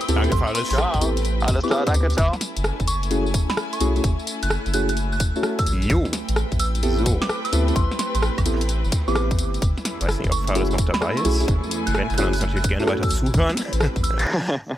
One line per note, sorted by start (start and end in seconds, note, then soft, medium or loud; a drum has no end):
0.00 2.14 A3 medium
0.00 2.18 C4 medium
0.00 2.14 E4 medium
0.00 2.14 G4 medium
0.00 2.14 B4 loud
0.00 2.97 B4 medium
0.00 2.18 G5 medium
0.00 0.08 E6 medium
0.00 closed hi-hat medium
0.00 tambourine soft
0.08 0.28 D2 loud
0.08 0.20 B3 loud
0.08 0.20 C4 medium
0.08 0.20 E4 medium
0.08 0.20 G4 medium
0.08 0.20 A4 loud
0.08 closed hi-hat medium
0.08 tambourine medium
0.24 0.32 B3 medium
0.24 0.32 C4 medium
0.24 0.32 E4 medium
0.24 0.32 G4 medium
0.24 0.32 A4 medium
0.24 closed hi-hat soft
0.24 tambourine soft
0.32 0.43 A1 loud
0.32 0.46 C6 medium
0.32 kick loud
0.32 closed hi-hat medium
0.32 tambourine soft
0.47 tambourine soft
0.55 0.65 C6 loud
0.55 closed hi-hat loud
0.55 tambourine medium
0.70 0.86 A1 medium
0.70 0.76 C6 medium
0.70 closed hi-hat medium
0.70 tambourine soft
0.78 cross-stick loud
0.78 tambourine soft
0.94 1.50 A1 loud
0.94 kick medium
0.94 closed hi-hat soft
0.94 tambourine soft
1.01 1.17 B3 medium
1.01 1.17 C4 medium
1.01 1.17 E4 medium
1.01 1.17 G4 medium
1.01 1.17 A4 medium
1.01 closed hi-hat medium
1.01 tambourine medium
1.17 closed hi-hat medium
1.17 tambourine soft
1.25 closed hi-hat medium
1.25 tambourine soft
1.40 tambourine soft
1.48 1.60 G1 medium
1.48 kick loud
1.48 closed hi-hat loud
1.48 tambourine medium
1.63 2.17 B3 medium
1.63 2.17 C4 medium
1.63 2.17 E4 medium
1.63 2.17 G4 medium
1.63 2.17 B4 loud
1.63 1.95 D6 medium
1.63 tambourine soft
1.71 cross-stick loud
1.71 tambourine soft
1.87 kick loud
1.87 closed hi-hat medium
1.87 tambourine soft
1.94 2.14 D2 loud
1.94 closed hi-hat medium
1.94 tambourine medium
2.10 closed hi-hat soft
2.10 tambourine soft
2.18 2.29 F#1 loud
2.18 5.63 C#4 medium
2.18 6.53 E4 medium
2.18 14.27 E4 medium
2.18 5.63 A4 medium
2.18 5.63 G#5 medium
2.18 kick loud
2.18 closed hi-hat medium
2.18 tambourine soft
2.33 snare soft
2.33 tambourine soft
2.41 snare soft
2.41 closed hi-hat loud
2.41 tambourine medium
2.57 2.72 F#1 medium
2.57 5.67 G#5 medium
2.57 closed hi-hat medium
2.57 tambourine soft
2.64 cross-stick loud
2.64 tambourine soft
2.74 6.36 A3 medium
2.80 3.36 F#1 loud
2.80 kick medium
2.80 closed hi-hat soft
2.80 tambourine soft
2.87 3.02 C#6 loud
2.87 closed hi-hat medium
2.87 tambourine medium
3.03 closed hi-hat medium
3.03 tambourine soft
3.11 3.26 A3 medium
3.11 3.26 C#4 medium
3.11 3.26 E4 medium
3.11 3.26 F#4 medium
3.11 3.26 G#4 loud
3.11 closed hi-hat medium
3.11 tambourine soft
3.26 tambourine soft
3.34 3.46 E1 medium
3.34 kick loud
3.34 closed hi-hat loud
3.34 tambourine medium
3.49 3.70 B5 medium
3.49 snare medium
3.49 tambourine soft
3.57 cross-stick loud
3.57 tambourine soft
3.73 3.80 C#6 medium
3.73 closed hi-hat medium
3.73 tambourine soft
3.80 4.00 B1 loud
3.80 3.92 A3 medium
3.80 3.92 C#4 medium
3.80 3.92 E4 medium
3.80 3.92 F#4 medium
3.80 3.92 G#4 loud
3.80 closed hi-hat medium
3.80 tambourine medium
3.96 4.04 A3 medium
3.96 4.04 C#4 medium
3.96 4.04 E4 medium
3.96 4.04 F#4 medium
3.96 4.04 G#4 medium
3.96 closed hi-hat soft
3.96 tambourine soft
4.04 4.15 F#1 loud
4.04 kick loud
4.04 closed hi-hat medium
4.04 tambourine soft
4.19 tambourine soft
4.27 closed hi-hat loud
4.27 tambourine medium
4.43 4.58 F#1 medium
4.43 4.50 F#6 medium
4.43 closed hi-hat medium
4.43 tambourine soft
4.50 cross-stick loud
4.50 tambourine soft
4.66 5.22 F#1 loud
4.66 closed hi-hat soft
4.66 tambourine soft
4.74 4.89 A3 medium
4.74 4.89 C#4 medium
4.74 4.89 E4 medium
4.74 4.89 F#4 medium
4.74 4.89 G#4 medium
4.74 4.84 F#6 medium
4.74 closed hi-hat medium
4.74 tambourine medium
4.89 4.94 F#6 medium
4.89 closed hi-hat medium
4.89 tambourine soft
4.97 closed hi-hat medium
4.97 tambourine soft
5.12 5.20 F#6 loud
5.12 tambourine soft
5.20 5.32 E1 medium
5.20 kick loud
5.20 closed hi-hat loud
5.20 tambourine medium
5.36 5.66 A3 medium
5.36 5.66 C#4 medium
5.36 5.66 E4 medium
5.36 5.66 F#4 medium
5.36 5.66 A4 loud
5.36 tambourine soft
5.43 cross-stick loud
5.43 tambourine soft
5.59 5.73 E6 medium
5.59 kick loud
5.59 closed hi-hat medium
5.59 tambourine soft
5.66 5.86 A1 loud
5.66 9.58 A3 medium
5.66 9.62 C4 medium
5.66 9.58 G4 medium
5.66 9.58 B4 medium
5.66 closed hi-hat medium
5.66 tambourine medium
5.82 closed hi-hat soft
5.82 tambourine soft
5.90 6.01 A1 loud
5.90 kick loud
5.90 closed hi-hat medium
5.90 tambourine soft
6.02 9.62 G5 medium
6.02 snare soft
6.02 tambourine soft
6.13 snare medium
6.13 closed hi-hat loud
6.13 tambourine medium
6.29 6.44 A1 medium
6.29 closed hi-hat medium
6.29 tambourine soft
6.36 cross-stick loud
6.36 tambourine soft
6.45 10.56 B4 medium
6.52 7.08 A1 loud
6.52 kick medium
6.52 closed hi-hat soft
6.52 tambourine soft
6.59 6.74 E6 medium
6.59 closed hi-hat loud
6.59 tambourine medium
6.75 closed hi-hat medium
6.75 tambourine soft
6.83 6.99 B3 medium
6.83 6.99 C4 medium
6.83 6.99 E4 medium
6.83 6.99 G4 medium
6.83 6.99 A4 loud
6.83 closed hi-hat medium
6.83 tambourine soft
6.98 tambourine soft
7.06 7.18 G1 medium
7.06 kick loud
7.06 closed hi-hat loud
7.06 tambourine medium
7.22 7.42 D6 medium
7.22 snare medium
7.22 tambourine soft
7.29 cross-stick loud
7.29 tambourine soft
7.45 7.52 E6 medium
7.45 closed hi-hat medium
7.45 tambourine soft
7.53 7.72 D2 loud
7.53 7.64 B3 loud
7.53 7.64 C4 medium
7.53 7.64 E4 medium
7.53 7.64 G4 medium
7.53 7.64 A4 loud
7.53 closed hi-hat loud
7.53 tambourine medium
7.68 7.76 B3 medium
7.68 7.76 C4 medium
7.68 7.76 E4 medium
7.68 7.76 G4 medium
7.68 7.76 A4 medium
7.68 closed hi-hat soft
7.68 tambourine soft
7.76 7.87 A1 loud
7.76 7.90 C6 medium
7.76 kick loud
7.76 closed hi-hat medium
7.76 tambourine soft
7.91 snare soft
7.91 tambourine soft
7.99 8.09 C6 medium
7.99 snare medium
7.99 closed hi-hat loud
7.99 tambourine medium
8.15 8.30 A1 loud
8.15 8.20 C6 medium
8.15 closed hi-hat medium
8.15 tambourine soft
8.22 cross-stick loud
8.22 tambourine soft
8.38 8.84 A1 loud
8.38 kick medium
8.38 closed hi-hat soft
8.38 tambourine soft
8.38 high woodblock medium
8.46 8.61 B3 medium
8.46 8.61 C4 medium
8.46 8.61 E4 medium
8.46 8.61 G4 medium
8.46 8.61 A4 medium
8.46 closed hi-hat loud
8.46 tambourine medium
8.61 closed hi-hat medium
8.61 tambourine soft
8.69 closed hi-hat medium
8.69 tambourine soft
8.84 8.90 G1 medium
8.84 tambourine soft
8.92 kick loud
8.92 closed hi-hat loud
8.92 tambourine medium
9.08 9.40 A1 loud
9.08 9.61 B3 medium
9.08 9.61 C4 medium
9.08 9.61 E4 medium
9.08 9.61 G4 medium
9.08 9.61 B4 loud
9.08 9.39 D6 medium
9.08 tambourine soft
9.15 cross-stick loud
9.15 tambourine soft
9.31 kick loud
9.31 closed hi-hat medium
9.31 tambourine soft
9.39 9.58 G1 medium
9.39 closed hi-hat medium
9.39 tambourine medium
9.54 closed hi-hat soft
9.54 tambourine soft
9.62 9.74 F#1 loud
9.62 13.07 C#4 medium
9.62 14.27 E4 medium
9.62 13.07 A4 medium
9.62 13.07 G#5 medium
9.62 kick loud
9.62 closed hi-hat medium
9.62 tambourine soft
9.78 snare soft
9.78 tambourine soft
9.85 snare medium
9.85 closed hi-hat loud
9.85 tambourine medium
10.01 10.16 F#1 loud
10.01 closed hi-hat medium
10.01 tambourine soft
10.09 cross-stick loud
10.09 tambourine soft
10.22 10.80 F#1 loud
10.22 14.27 A3 medium
10.22 kick medium
10.22 closed hi-hat soft
10.22 tambourine soft
10.32 10.46 C#6 loud
10.32 closed hi-hat loud
10.32 tambourine medium
10.47 closed hi-hat medium
10.47 tambourine soft
10.55 10.71 A3 medium
10.55 10.71 C#4 medium
10.55 10.71 E4 medium
10.55 10.71 F#4 medium
10.55 10.71 G#4 medium
10.55 closed hi-hat medium
10.55 tambourine soft
10.71 tambourine soft
10.78 10.90 E1 medium
10.78 kick loud
10.78 closed hi-hat loud
10.78 tambourine medium
10.94 11.14 B5 medium
10.94 snare medium
10.94 tambourine soft
11.02 cross-stick loud
11.02 tambourine soft
11.15 13.11 G#5 medium
11.15 11.24 C#6 medium
11.15 closed hi-hat medium
11.15 tambourine soft
11.25 11.44 B1 loud
11.25 11.37 A3 medium
11.25 11.37 C#4 medium
11.25 11.37 E4 medium
11.25 11.37 F#4 medium
11.25 11.37 G#4 loud
11.25 closed hi-hat loud
11.25 tambourine medium
11.40 11.48 A3 medium
11.40 11.48 C#4 medium
11.40 11.48 E4 medium
11.40 11.48 F#4 medium
11.40 11.48 G#4 medium
11.40 closed hi-hat soft
11.40 tambourine soft
11.48 11.60 F#1 loud
11.48 kick loud
11.48 closed hi-hat medium
11.48 tambourine soft
11.63 tambourine soft
11.71 closed hi-hat loud
11.71 tambourine medium
11.87 12.02 F#1 medium
11.87 11.94 F#6 loud
11.87 closed hi-hat medium
11.87 tambourine soft
11.95 cross-stick loud
11.95 tambourine soft
12.10 12.66 F#1 loud
12.10 closed hi-hat soft
12.10 tambourine soft
12.18 12.33 A3 medium
12.18 12.33 C#4 medium
12.18 12.33 E4 medium
12.18 12.33 F#4 medium
12.18 12.33 G#4 medium
12.18 12.28 F#6 medium
12.18 closed hi-hat loud
12.18 tambourine medium
12.33 12.38 F#6 medium
12.33 closed hi-hat medium
12.33 tambourine soft
12.41 closed hi-hat medium
12.41 tambourine soft
12.56 12.64 F#6 loud
12.56 tambourine soft
12.64 12.76 E1 medium
12.64 kick loud
12.64 closed hi-hat loud
12.64 tambourine medium
12.80 13.10 A3 medium
12.80 13.10 C#4 medium
12.80 13.10 E4 medium
12.80 13.10 F#4 medium
12.80 13.10 A4 loud
12.80 tambourine soft
12.87 cross-stick loud
12.87 tambourine soft
13.03 13.17 E6 medium
13.03 kick loud
13.03 closed hi-hat medium
13.03 tambourine soft
13.11 13.30 A1 loud
13.11 14.27 C4 medium
13.11 14.27 G4 medium
13.11 14.27 B4 loud
13.11 closed hi-hat medium
13.11 tambourine medium
13.26 closed hi-hat soft
13.26 tambourine soft
13.34 13.46 A1 loud
13.34 kick loud
13.34 closed hi-hat medium
13.34 tambourine soft
13.49 snare soft
13.49 tambourine soft
13.57 14.27 B4 medium
13.57 snare medium
13.57 closed hi-hat loud
13.57 tambourine medium
13.73 13.88 A1 loud
13.73 closed hi-hat medium
13.73 tambourine soft
13.80 cross-stick loud
13.80 tambourine soft
13.96 14.27 A1 loud
13.96 kick medium
13.96 closed hi-hat soft
13.96 tambourine soft
14.03 14.18 E6 loud
14.03 closed hi-hat medium
14.03 tambourine medium
14.17 14.27 G5 medium
14.17 closed hi-hat medium
14.17 tambourine soft